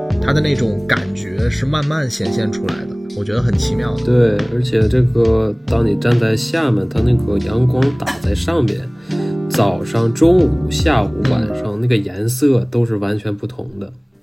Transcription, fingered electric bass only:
0.11 G1
1.39 A1
3.37 A1
3.54 A#1
4.82 A1
6.97 D#2
8.25 F2
10.23 C2
10.40 D2

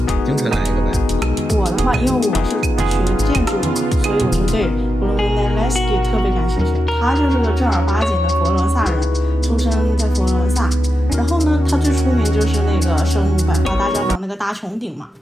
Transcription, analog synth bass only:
0.08 E1
0.53 E1
0.93 G#1
1.09 E1
1.21 B1
1.78 E1
2.35 F1
2.78 F1
3.19 G#1
3.35 F1
4.32 D#1
4.60 G#1
6.58 D#2
8.86 C#2
11.12 D#2
13.66 G#1
14.10 G#1

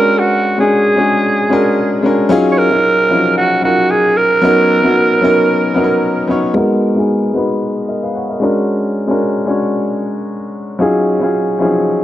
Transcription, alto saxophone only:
Already playing: A#4
0.19 F#4
0.60 G#4
2.52 C#5
2.58 A#4
3.38 F#4
3.64 F#4
3.91 G#4
4.17 A#4

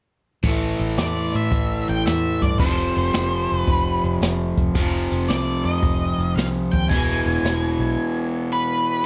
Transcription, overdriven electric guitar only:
0.43 A2 E3
0.48 A3
2.60 F2 C3 F3
4.75 F2 C3 F3
6.89 E2 B2
6.93 E3

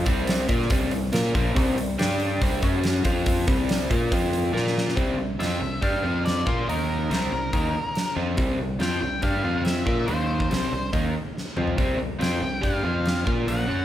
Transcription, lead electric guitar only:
5.40 E5
5.83 F5
6.25 D5
6.46 C5
6.69 A#4
8.81 G5
9.23 F5
9.65 E5
10.07 C5
12.22 G5
12.64 F5
13.48 F#5

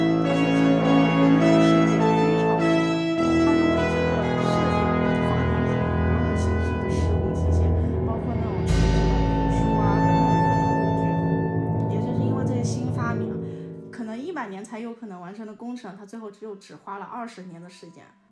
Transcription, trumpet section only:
Already playing: E5
0.24 C#5
0.83 C#5
1.40 E5
1.85 E5
1.99 A5
2.58 E5
3.17 E5
3.75 B4
4.20 G#4
4.36 G#4
5.01 B4
5.51 G#4
5.69 B4
8.68 A5

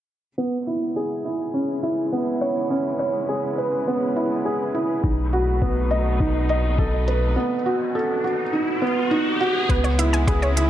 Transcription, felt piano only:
0.38 B3
0.67 E4
0.96 G#4
1.25 E4
1.54 C#4
1.83 E4
2.12 B3
2.41 C#5
2.70 C#4
2.99 C#5
3.29 G#4
3.58 B4
3.88 B3
4.16 E4
4.45 G#4
4.74 E4
5.03 D#4
5.33 F#4
5.62 B3
5.91 D#5
6.20 D#4
6.50 D#5
6.79 A4
7.08 B4
7.36 B3
7.66 F#4
7.95 A4
8.24 F#4
8.53 D#4
8.82 B3
9.11 D#4
9.40 F#4
9.69 B3
9.98 E4
10.28 G#4
10.57 E4

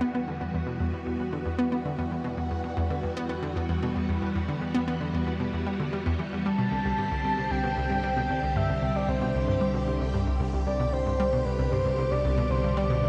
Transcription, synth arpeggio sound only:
0.01 B3
0.15 B3
0.28 D3
0.41 E2
0.54 E2
0.67 B2
0.80 E2
0.93 E2
1.06 E2
1.20 E2
1.33 D3
1.46 E2
1.59 B3
1.72 B3
1.85 D3
1.98 E2
2.11 E2
2.24 B2
2.37 E2
2.51 E2
2.64 E2
2.77 E2
2.90 D3
3.03 E2
3.17 B3
3.29 B3
3.43 D3
3.56 E2
3.69 E2
3.83 B2
3.96 E2
4.09 E2
4.22 E2
4.35 E2
4.48 D3
4.61 E2
4.75 B3
4.88 B3
5.01 D3
5.14 E2
5.27 E2
5.40 B2
5.53 E2
5.67 G3
5.80 D3
5.93 G3
6.06 E2
6.19 E3
6.33 E2
6.46 G3
6.59 B2
6.72 C2
6.85 C2
6.98 G2
7.11 C2
7.25 C2
7.38 C2
7.51 C2
7.64 B2
7.77 C2
7.90 G2
8.03 G3
8.16 B2
8.30 C2
8.43 C2
8.56 G2
8.69 C2
8.82 C2
8.95 C2
9.08 C2
9.21 B2
9.35 C2
9.48 G2
9.61 G3
9.74 B2
9.87 C2
10.00 C2
10.14 G2
10.27 C2
10.40 C2
10.53 C2
10.67 C2
10.80 B2
10.93 C2
11.06 G2
11.20 G3
11.33 B2
11.46 C2
11.59 C2
11.72 G2
11.85 C2
11.98 C2
12.12 C2
12.25 C2
12.38 B2
12.51 C2
12.64 G2
12.77 G3
12.90 B2
13.04 C2

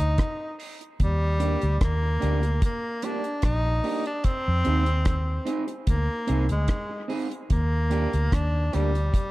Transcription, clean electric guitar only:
0.59 C4 D#4 G#4
0.80 muted clean electric guitar stroke
1.39 A#3 D4 G4
2.20 A#3 D4 G4
2.43 muted clean electric guitar stroke
3.03 A#3 D4 G4
3.65 muted clean electric guitar stroke
3.83 A#3 D4 G4
4.65 C4 D#4 G#4
5.45 C4 D#4 G#4
5.68 muted clean electric guitar stroke
6.27 C4 D#4 G#4
6.89 muted clean electric guitar stroke
7.08 C4 D#4 G#4
7.90 A#3 D4 G4
8.73 A#3 D4 G4
8.94 muted clean electric guitar stroke

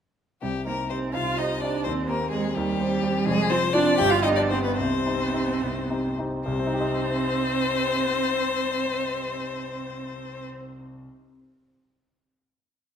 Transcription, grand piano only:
0.42 C2 C3
0.65 D#4 G4 C5
0.90 D#4 G4 C5
1.14 C2 C3
1.38 D#4 G4 C5
1.63 D#4 G4 C5
1.86 D#2 D#3
2.09 C4 G4 C5
2.33 C4 G4 C5
2.56 D#2 D#3
2.79 C4 G4 C5
3.03 C4 G4 C5
3.26 F1 F2
3.50 C4 F4 C5
3.74 C4 F4 C5
3.99 G1 G2
4.25 B3 D4 G4
4.51 B3 D4 G4
4.78 C2 C3
5.06 C4 D#4 G4
5.33 C4 D#4 G4
5.62 C2 C3
5.90 C4 D#4 G4
6.18 C4 D#4 G4
6.46 C2
6.53 C3
6.59 C4
6.67 D#4
6.74 G4
6.81 D#5

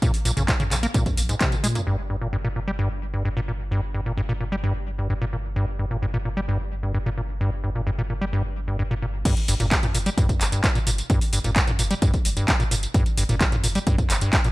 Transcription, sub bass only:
0.25 A#1
0.37 A#1
0.72 A#1
1.18 A#1
1.64 A#2
1.87 G1
9.48 G1
9.60 G1
9.94 G1
10.41 G1
10.87 G1
11.33 G1
11.45 G1
11.79 G1
12.25 G1
12.71 G1
13.18 G1
13.29 G1
13.64 G1
14.10 G1

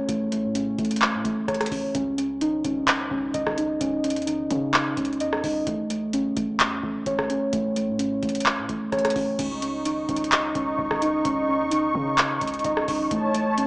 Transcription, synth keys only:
Already playing: C#4 C#5
0.08 A3
0.32 A3
0.55 C#4
0.79 A3
1.25 A3
1.48 C#5
1.71 C#4
1.95 C#4
2.18 C#4
2.41 D#4
2.65 C#4
3.11 C#4
3.34 D#5
3.58 D#4
3.81 C#4
4.04 C#4
4.27 D#4
4.50 C#4
4.97 C#4
5.21 D#5
5.44 D#4
5.67 A3
5.90 A3
6.13 C#4
6.37 A3
6.83 A3
7.07 C#5
7.30 C#4
7.52 A3
7.76 A3
7.99 C#4
8.23 A3
8.69 A3
8.92 C#5
9.16 C#4
9.39 C#4
9.62 C#4
9.85 D#4
10.09 C#4
10.55 C#4
10.78 D#5
11.02 D#4
11.25 C#4
11.48 C#4
11.71 D#4
11.95 C#4
12.42 C#4
12.65 D#5
12.88 D#4
13.12 A3
13.34 A3
13.57 C#4

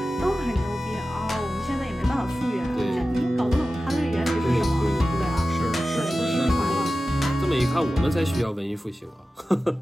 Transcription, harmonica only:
Already playing: B4
0.56 B4
1.31 C#5
2.03 B4
4.29 B4
5.02 C#5
5.75 D#5
6.11 E5
6.49 C#5
7.23 C#5

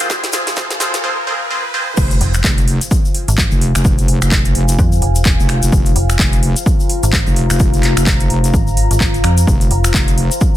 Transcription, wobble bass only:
1.97 F1
2.44 F1
3.52 F1
3.75 F1
4.22 F1
4.55 F1
5.39 F1
5.63 F1
5.72 F1
6.19 F1
7.27 F1
7.50 F1
7.97 F1
8.30 F1
9.47 F1
9.94 F1

